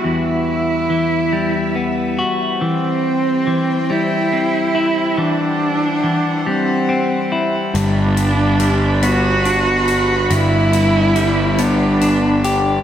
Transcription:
<<
  \new Staff \with { instrumentName = "String section" } { \time 6/8 \key c \lydian \tempo 4. = 47 << { e''2. | g''2. | fis''2. | b''2.~ |
b''2. | } \\ { <e' b'>2. | <e' g' c''>2.~ | <e' g' c''>2. | <g b' d''>2.~ |
<g b' d''>2. | } >> }
  \new Staff \with { instrumentName = "Cello" } { \time 6/8 \key c \lydian e'2~ e'8 r8 | c'4. e'4. | d'4. c'4 r8 | d'4. fis'4. |
e'4. d'4 r8 | }
  \new Staff \with { instrumentName = "Clean electric guitar" } { \clef bass \time 6/8 \key c \lydian <e, e g b fis'>4 e8 g8 b8 fis'8 | e4 e8 g8 c'8 e'8 | e4 e8 g8 c'8 e'8 | g,4 g8 b8 d'4 |
g,4 g8 b8 d'8 g'8 | }
  \new Staff \with { instrumentName = "Picked electric bass" } { \clef bass \time 6/8 \key c \lydian r2. | r2. | r2. | g,,2. |
g,,2. | }
  \new DrumStaff \with { instrumentName = "Drums" } \drummode { \time 6/8 r4. r4. | r4. r4. | r4. r4. | hh8 hh8 hh8 hh8 hh8 hh8 |
hh8 hh8 hh8 hh8 hh8 hh8 | }
>>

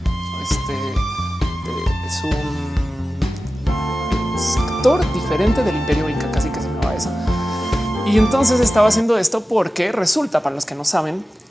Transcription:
<<
  \new Staff \with { instrumentName = "Violin" } { \time 4/4 \key f \major \tempo 4 = 133 c'''2 d'''4 c'''8 c'''8 | a''2 r2 | c'''2 d'''4 c'''8 c'''8 | a''2 r2 |
c'''2 d'''8 c'''8 c'''4 | }
  \new Staff \with { instrumentName = "Steel-string acoustic guitar" } { \time 4/4 \key f \major r1 | r1 | <d a c' f' a'>8 <c' f' a'>8 <a c' f' a'>8 <c' f' a'>8 <d a c' f' a'>8 <c' f' a'>8 <a c' f' a'>8 <c' f' a'>8 | <d a c' f' a'>8 <c' f' a'>8 <a c' f' a'>8 <c' f' a'>8 <d a c' f' a'>8 <c' f' a'>8 <a c' f' a'>8 <c' f' a'>8 |
<f a c' f' a'>8 <c' f' a'>8 <a c' f' a'>8 <c' f' a'>8 <f a c' f' a'>8 <c' f' a'>8 <a c' f' a'>8 <c' f' a'>8 | }
  \new Staff \with { instrumentName = "Clean electric guitar" } { \time 4/4 \key f \major r1 | r1 | <c' a'>8. <a f'>8. <bes g'>8 <c' a'>8 <c' a'>4 <e' c''>8 | <c' a'>8 <c' a'>4 <bes g'>8 <c' a'>4. <a f'>8 |
<c' a'>8. <a f'>8. <bes g'>8 <c' a'>8 <c' a'>4 <e' c''>8 | }
  \new Staff \with { instrumentName = "Picked electric bass" } { \clef bass \time 4/4 \key f \major f,4 c,8 g,4 f,8 e,8 e,8 | f,4 c,8 e,4 f,8 g,8 c,8 | d,4 a,,8 e,4 d,8 c,8 c,8 | d,4 a,,8 c,4 d,8 e,8 e,8 |
f,4 c,8 g,4 f,8 e,8 e,8 | }
  \new DrumStaff \with { instrumentName = "Drums" } \drummode { \time 4/4 <hh bd>4 <hh bd sn>4 <hh bd>4 <hh bd sn>4 | <hh bd>4 <hh bd sn>4 <hh bd>4 <hh bd sn>4 | <hh bd>4 <hh bd sn>4 <hh bd>4 <hh bd sn>4 | <hh bd>4 <hh bd sn>4 <hh bd>4 <hh bd sn>4 |
<hh bd>4 <hh bd sn>4 <hh bd>4 <hh bd sn>4 | }
>>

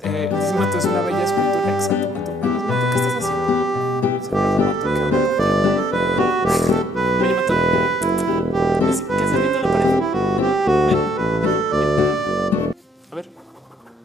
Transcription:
<<
  \new Staff \with { instrumentName = "Accordion" } { \time 2/4 \key g \major \tempo 4 = 113 r8 g'8 b'8 a'8 | g'4. r8 | r8 g'8 b'4 | g'4. r8 |
g'8 a'8 b'8 c''8 | d''8. a'16 b'8 fis'8 | g'8 a'8 b'8 c''8 | b'4 e'8. r16 |
g'8 a'8 b'8 c''8 | g'8. e'16 fis'8 g'8 | fis'8 a'8 b'8 a'8 | d''4. r8 | }
  \new Staff \with { instrumentName = "Steel-string acoustic guitar" } { \time 2/4 \key g \major << { r8 <b d' g'>8 r8 <b d' g'>8 | r8 <b d' g'>8 r8 <b d' g'>8 | r8 <b e' g'>8 r8 <b e' g'>8 | r8 <b e' g'>8 r8 <b e' g'>8 |
r8 <b d' g'>8 r8 <b d' g'>8 | r8 <b d' g'>8 r8 <b d' g'>8 | r8 <b e' g'>8 r8 <b e' g'>8 | r8 <b e' g'>8 r8 <b e' g'>8 |
r8 <c' e' g'>8 r8 <c' e' g'>8 | r8 <c' e' g'>8 r8 <c' e' g'>8 | r8 <a d' fis'>8 r8 <a d' fis'>8 | r8 <a d' fis'>8 r8 <a d' fis'>8 | } \\ { g,4 g,4 | g,4 g,4 | e,4 b,4 | e,4 b,4 |
r2 | r2 | r2 | r2 |
r2 | r2 | r2 | r2 | } >> }
  \new Staff \with { instrumentName = "Tuba" } { \clef bass \time 2/4 \key g \major r2 | r2 | r2 | r2 |
g,,4 d,4 | g,,4 f,,4 | e,,4 b,,4 | e,,4 fis,,8 e,,8 |
e,,4 g,,4 | e,,4 g,,4 | d,4 a,,4 | d,4 fis,,8 e,,8 | }
>>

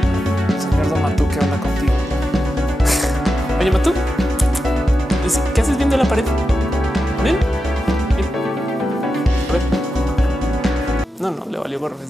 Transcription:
<<
  \new Staff \with { instrumentName = "Grand piano" } { \time 4/4 \key b \minor \tempo 4 = 130 << { r4. b''8 a''4 fis''4 | r1 | r1 | r1 |
r2 r8 e''8 g''8 b''8 | r1 | } \\ { <cis' fis' a' cis''>8 <cis' fis' a' cis''>8 <cis' fis' a' cis''>8 <cis' fis' a' cis''>8 <cis' fis' a' cis''>8 <cis' fis' a' cis''>8 <cis' fis' a' cis''>8 <cis' fis' a' cis''>8 | <d' fis' b' cis''>8 <d' fis' b' cis''>8 <d' fis' b' cis''>8 <d' fis' b' cis''>8 <d' fis' b' e''>8 <d' fis' b' cis''>8 <d' fis' b' e''>8 <d' fis' b' e''>8 | <d' fis' b' cis''>8 <d' fis' b' cis''>8 <d' fis' b' cis''>8 <d' fis' b' cis''>8 <d' fis' b' e''>8 <d' fis' b' cis''>8 <d' fis' b' cis''>8 <d' fis' b' cis''>8 | <e' g' a' cis''>8 <e' g' a' cis''>8 <e' g' a' cis''>8 <e' g' a' e''>8 <e' g' a' cis''>8 <e' g' a' cis''>8 <e' g' a' cis''>8 <e' g' a' cis''>8 |
<e' g' a' b'>8 <e' g' a' cis''>8 <e' g' a' b'>8 <e' g' a' cis''>8 <e' g' a' cis''>8 <e' g' a' cis''>8 <e' g' a' b'>8 <d' fis' b' cis''>8 | <cis' d' fis' b' cis''>8 <cis' d' fis' b' cis''>8 <cis' d' fis' b' cis''>8 <cis' d' fis' b' cis''>8 <cis' d' fis' b' cis''>8 <cis' d' fis' b' cis''>8 <cis' d' fis' b' cis''>8 <cis' d' fis' b' cis''>8 | } >> }
  \new Staff \with { instrumentName = "Synth pluck" } { \time 4/4 \key b \minor fis16 a16 cis'16 fis'16 fis16 a16 cis'16 fis'16 fis16 a16 cis'16 fis'16 fis16 a16 cis'16 fis'16 | d16 b16 cis'16 d'16 d16 b16 cis'16 d'16 d16 b16 cis'16 d'16 d16 b16 cis'16 d'16 | d16 b16 cis'16 d'16 d16 b16 cis'16 d'16 d16 b16 cis'16 d'16 d16 b16 cis'16 d'16 | g16 a16 cis'16 g'16 g16 a16 cis'16 g'16 g16 a16 cis'16 g'16 g16 a16 cis'16 g'16 |
g16 a16 cis'16 g'16 g16 a16 cis'16 g'16 g16 a16 cis'16 g'16 g16 a16 cis'16 d'16 | r1 | }
  \new Staff \with { instrumentName = "Analog synth pad" } { \time 4/4 \key b \minor <fis a cis'>1 | <d b cis'>1~ | <d b cis'>1 | <cis a e' g'>1~ |
<cis a e' g'>2.~ <cis a e' g'>8 <d cis'>8 | <d b cis'>1 | }
  \new Staff \with { instrumentName = "Analog synth bass" } { \clef bass \time 4/4 \key b \minor fis,8 fis,8. r16 fis,8 fis,8 e,8 fis,8 a,,8 | b,,8 b,,8 b,,8 b,,8 b,,8 b,,8 b,,8 a,,8 | b,,8 b,,8 b,,8 b,,8 b,,8 b,,8 b,,8 b,,8 | cis,8 cis,8 cis,8 cis,8 cis,8 cis,8 cis,8 b,,8 |
cis,8 cis,8 cis,8 cis,8 r2 | b,,8 b,,8. r16 b,,8 b,,8 a,,8 b,,8 a,,8 | }
  \new DrumStaff \with { instrumentName = "Drums" } \drummode { \time 4/4 <hh bd>16 hh16 hh16 hh16 sn16 hh16 <hh bd>16 hh16 hh16 hh16 <hh bd>16 hh16 <hc sn>16 hh16 hho16 hh16 | <cymc bd>16 hh16 hh16 hh16 sn16 hh16 hh16 hh16 <hh bd>16 hh16 hh16 hh16 <hc sn>16 hh16 hh16 hh16 | <hh bd>16 hh16 hh16 hh16 sn16 hh16 <hh bd>16 hh16 hh16 hh16 <hh bd>16 hh16 <hc sn>16 hh16 hh16 hh16 | <hh bd>16 hh16 hh16 hh16 sn16 hh16 hh16 hh16 <hh bd>16 hh16 hh16 hh16 <hc sn>16 hh16 hh16 hh16 |
<hh bd>16 hh16 hh16 hh16 sn16 hh16 <hh bd>16 hh16 r4 r4 | <cymc bd>16 hh16 hh16 hh16 sn16 hh16 hh16 hh16 <hh bd>16 hh16 hh16 hh16 <hc sn>16 hh16 hh16 hh16 | }
>>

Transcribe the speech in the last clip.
Ah, señor Don Matú, ¿qué onda contigo? Oye, Matú, ¿qué haces viendo la pared? Ven, mire, a ver. No, no, le valió gorro.